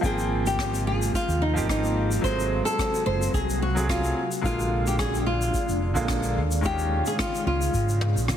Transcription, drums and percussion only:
0.03 kick medium
0.03 shaker medium
0.19 shaker soft
0.47 shaker medium
0.58 kick loud
0.58 cross-stick medium
0.58 shaker medium
0.75 shaker medium
1.02 shaker medium
1.13 kick medium
1.13 shaker medium
1.29 shaker soft
1.57 shaker medium
1.68 kick loud
1.68 cross-stick loud
1.68 shaker medium
1.84 shaker soft
2.12 shaker medium
2.23 kick medium
2.23 shaker medium
2.40 shaker soft
2.67 shaker medium
2.78 kick loud
2.78 cross-stick medium
2.78 shaker medium
2.94 shaker soft
3.22 shaker medium
3.33 kick medium
3.33 shaker medium
3.50 shaker soft
3.77 shaker medium
3.88 kick medium
3.88 cross-stick loud
3.88 shaker medium
4.04 shaker soft
4.32 shaker medium
4.43 kick medium
4.43 shaker medium
4.60 shaker soft
4.87 shaker medium
4.99 kick loud
4.99 cross-stick medium
4.99 shaker medium
5.15 shaker soft
5.42 shaker medium
5.54 kick medium
5.54 shaker medium
5.69 shaker soft
5.96 shaker medium
6.08 kick loud
6.08 cross-stick medium
6.08 shaker medium
6.23 shaker soft
6.52 shaker medium
6.64 kick loud
6.64 shaker medium
6.79 shaker soft
7.06 shaker medium
7.19 kick medium
7.19 cross-stick loud
7.19 shaker medium
7.35 shaker soft
7.62 shaker medium
7.74 kick medium
7.74 shaker medium
7.89 shaker soft
8.01 high tom medium
8.17 shaker medium
8.28 kick loud
8.28 cross-stick medium
8.28 mid tom medium
8.28 shaker medium

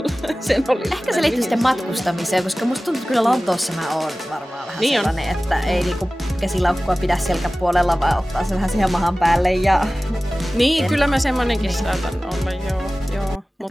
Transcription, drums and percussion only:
0.08 kick loud
0.08 snare medium
0.08 closed hi-hat medium
0.19 closed hi-hat medium
0.28 closed hi-hat medium
0.47 kick medium
0.47 snare medium
0.47 closed hi-hat medium
0.66 closed hi-hat medium
0.85 kick loud
0.85 snare medium
0.85 closed hi-hat medium
1.04 closed hi-hat medium
1.23 kick medium
1.23 snare medium
1.23 closed hi-hat medium
1.42 closed hi-hat medium
1.61 kick loud
1.61 snare medium
1.61 closed hi-hat medium
1.71 closed hi-hat medium
1.80 closed hi-hat medium
1.99 kick loud
1.99 snare medium
1.99 closed hi-hat medium
2.18 snare medium
2.18 closed hi-hat medium
2.38 kick loud
2.38 snare medium
2.38 closed hi-hat medium
2.57 snare medium
2.57 closed hi-hat medium
2.76 kick loud
2.76 snare medium
2.76 closed hi-hat medium
2.95 snare medium
2.95 closed hi-hat medium
3.14 kick loud
3.14 snare medium
3.14 closed hi-hat medium
3.24 closed hi-hat medium
3.33 snare medium
3.33 closed hi-hat medium
3.52 kick loud
3.52 snare medium
3.52 closed hi-hat medium
3.62 snare medium
3.71 snare medium
3.71 closed hi-hat medium
3.81 snare medium
3.90 kick loud
3.90 snare loud
3.90 closed hi-hat medium
4.00 snare medium
4.09 snare loud
4.09 closed hi-hat medium
4.20 snare medium
5.05 kick loud
5.05 closed hi-hat medium
5.05 crash loud
5.24 closed hi-hat medium
5.43 closed hi-hat medium
5.62 closed hi-hat medium
5.81 snare loud
5.81 closed hi-hat medium
5.92 high woodblock medium
6.01 kick medium
6.01 closed hi-hat medium
6.20 snare medium
6.20 closed hi-hat medium
6.30 kick loud
6.30 closed hi-hat medium
6.39 closed hi-hat medium
6.58 kick loud
6.58 closed hi-hat medium
6.77 closed hi-hat medium
6.96 closed hi-hat medium
7.15 closed hi-hat medium
7.34 snare loud
7.34 closed hi-hat medium
7.53 kick medium
7.53 closed hi-hat medium
7.73 closed hi-hat medium
7.83 closed hi-hat medium
7.92 closed hi-hat medium
8.02 high woodblock medium
8.11 kick loud
8.11 closed hi-hat medium
8.30 closed hi-hat medium
8.49 closed hi-hat medium
8.68 closed hi-hat medium
8.87 snare loud
8.87 closed hi-hat medium
8.97 high woodblock medium
9.06 kick medium
9.06 closed hi-hat medium
9.25 snare medium
9.25 closed hi-hat medium
9.36 kick loud
9.36 closed hi-hat medium
9.45 closed hi-hat medium
9.64 kick loud
9.64 closed hi-hat medium
9.83 closed hi-hat medium
10.02 closed hi-hat medium
10.21 closed hi-hat medium
10.40 snare loud
10.40 closed hi-hat medium
10.59 kick medium
10.59 closed hi-hat medium
10.78 closed hi-hat medium
10.89 closed hi-hat medium
10.89 high woodblock medium
10.98 closed hi-hat medium
11.08 high woodblock medium
11.17 kick loud
11.17 closed hi-hat medium
11.36 closed hi-hat medium
11.55 closed hi-hat medium
11.74 closed hi-hat medium
11.93 snare loud
11.93 closed hi-hat medium
12.03 high woodblock medium
12.12 kick medium
12.12 closed hi-hat medium
12.31 snare medium
12.31 closed hi-hat medium
12.41 kick loud
12.41 closed hi-hat medium
12.50 closed hi-hat medium
12.69 kick loud
12.69 closed hi-hat medium
12.89 closed hi-hat medium
13.08 closed hi-hat medium
13.27 closed hi-hat medium

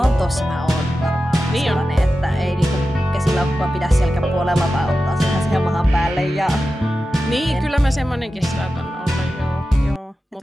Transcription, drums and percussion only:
0.04 kick loud
0.04 closed hi-hat medium
0.68 snare medium
0.68 closed hi-hat medium
1.33 snare medium
1.33 closed hi-hat medium
1.97 kick loud
1.97 closed hi-hat medium
2.62 snare medium
2.62 closed hi-hat medium
3.27 snare medium
3.27 closed hi-hat medium
3.91 kick medium
3.91 closed hi-hat medium
4.56 snare medium
4.56 closed hi-hat medium
5.20 snare medium
5.20 closed hi-hat medium
5.84 kick medium
5.84 crash medium
6.49 snare medium
6.49 closed hi-hat medium
7.14 snare medium
7.14 closed hi-hat medium
7.78 kick medium
7.78 closed hi-hat soft
8.43 snare medium
8.43 closed hi-hat medium
9.07 snare medium
9.07 closed hi-hat soft
9.72 kick medium
9.72 closed hi-hat medium

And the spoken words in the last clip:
Lontoossa mm. mä oon varmaan vähän niin sellainen, on. että mm. ei niinku käsilaukkua pidä selkäpuolella, vaan ottaa se vähän siihen mahan päälle ja niin, en... kyllä mä semmoinenkin niin. saatan olla, joo. joo mut...